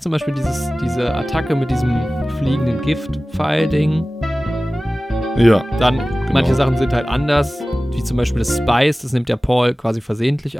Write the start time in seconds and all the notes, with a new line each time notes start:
0.21 D5
0.44 D2 A3 D4 F4 C5 F5
0.71 F5
0.83 E2
1.07 D2 A3 D4 F4 C5
1.19 A3 D4 E4 C5 G5
1.26 F4
1.33 C2
1.46 F5
1.69 D2 A3 D4 F4 C5 F#5
1.94 D#2 A3 D#4 F#4 B4
2.01 C5
2.08 D#2
2.20 C2 D#5
2.33 D2
2.45 E2 G#3 D4 F#4 C#5
2.69 G#3 D4 F#4 C#5
2.84 D2
3.09 D2
3.34 F#2
3.58 G#3 D4 F#4 C#5
3.70 E2
4.21 C#2 E5
4.45 A1 A3 E4 G4 C5
4.53 C#5
4.73 G5
4.85 A#1
5.09 A1 A3 E4 G4 C#5
5.21 A3 E4 G4 C#5 G5
5.35 G1
5.71 A1 A3 E4 G4 C#5 A5
5.96 G1 A3 F4 G4 B4 G5
6.10 G1
6.21 A1
6.35 B1
6.46 C2 A#3 F4 G4 C5 F5
6.72 A#3 E4 G4 C5
6.78 F4
6.86 A#1
7.11 A#1
7.36 D2
7.60 A#3 F4 G4 A#4
7.67 C5
7.72 C2
7.98 A1
8.23 C2
8.48 D2 A3 D4 F4 C5 F5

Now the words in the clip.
zum Beispiel dieses, diese Attacke mit diesem fliegenden Gift-Pfeil-Ding. Ja. Dann, manche Genau. Sachen sind halt anders, wie zum Beispiel das Spice, das nimmt ja Paul quasi versehentlich